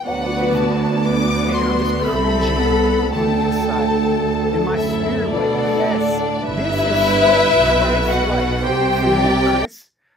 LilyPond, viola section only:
\new Staff \with { instrumentName = "Viola section" } { \time 3/4 \key g \major \tempo 4 = 55 << { fis'4 fis'4 a'4 | a'2 a'4 | b'2 c''8 d''8 | } \\ { b4 b4 c'8 b8 | a2 a4 | r2. | } >> }